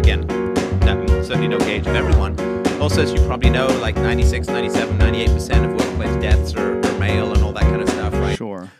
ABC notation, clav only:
X:1
M:4/4
L:1/8
Q:"Swing 16ths" 1/4=115
K:Ebm
V:1 name="Clav"
[G,B,DA] [G,B,DF]2 [G,B,DF]2 [G,B,DF]2 [G,B,DE]- | [G,B,DE] [G,B,DF]2 [G,B,DF]2 [G,B,DF]2 [G,B,DG]- | [G,B,DG] [G,B,DA]2 [G,B,DF]2 [G,B,DF]2 [G,B,DF]- | [G,B,DF] [G,B,DA]2 [G,B,DF]2 [F,G,B,DF]2 [G,B,DA] |]